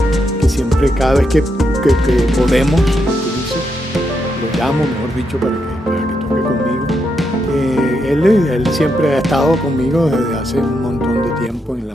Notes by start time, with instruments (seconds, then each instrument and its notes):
Already playing: 808-style bass G1, analog synth pad G3 D4 A#4
0.13 snare, closed hi-hat, maracas
0.28 maracas
0.42 808-style bass A#1, synth pluck A#3 D4 G4 A#4, kick, closed hi-hat, maracas
0.57 maracas
0.71 808-style bass G1, synth pluck A#3 D4 G4 A#4, analog synth pad C4, steel pan A4, kick, closed hi-hat, maracas
0.87 maracas
1.01 closed hi-hat, maracas
1.15 808-style bass A#1, synth pluck A#3 D4 G4 A#4, steel pan G4, kick, maracas
1.30 closed hi-hat, maracas
1.46 maracas
1.60 808-style bass G1, synth pluck A#3 D4 G4 A#4, steel pan A#4, closed hi-hat, high timbale, maracas
1.74 steel pan C5, maracas
1.89 808-style bass A1, steel pan A#4, kick, snare, closed hi-hat, maracas
1.99 snare
2.04 maracas
2.09 snare
2.18 synth pluck A#3 D4 G4 A#4, snare, closed hi-hat, maracas
2.28 snare
2.33 808-style bass G1, steel pan A4, maracas
2.38 snare
2.48 snare, closed hi-hat, maracas
2.58 snare
2.63 maracas
2.68 snare
2.77 808-style bass G1, steel pan G4, snare, closed hi-hat, maracas
2.87 snare
2.92 maracas
2.97 snare
3.07 analog synth pad F2 C3 A3, synth pluck A3 C4 F4 A4, steel pan A4, downlifter
3.51 steel pan C5
3.95 synth pluck A3 C4 F4 A4, steel pan C5, snare
4.10 steel pan D5
4.24 steel pan C5
4.54 snare
4.68 steel pan A#4
4.83 snare
5.42 analog synth pad D3, synth pluck A3 C4 F4 A4, steel pan A4
5.86 synth pluck A3 C4 F4 A4, steel pan C5
6.30 synth pluck A3 C4 F4 A4, steel pan C5
6.45 steel pan D5
6.60 steel pan C5
6.89 synth pluck A3 C4 F4 A4, snare
7.04 steel pan A#4
7.18 snare
7.33 synth pluck A3 C4 F4 A4
7.48 steel pan A4
7.77 analog synth pad G2 A#3, synth pluck A#3 D4 G4 A#4, steel pan A#4
8.21 steel pan C5
8.65 synth pluck A#3 D4 G4 A#4, steel pan C5, snare
8.80 steel pan D5
8.95 steel pan C5
9.25 snare
9.39 steel pan A#4
9.54 snare
10.12 synth pluck A#3 D4 G4 A#4, steel pan A4
10.56 synth pluck A#3 D4 G4 A#4, steel pan G4
11.01 synth pluck A#3 D4 G4 A#4, steel pan A#4
11.16 steel pan C5
11.30 steel pan A#4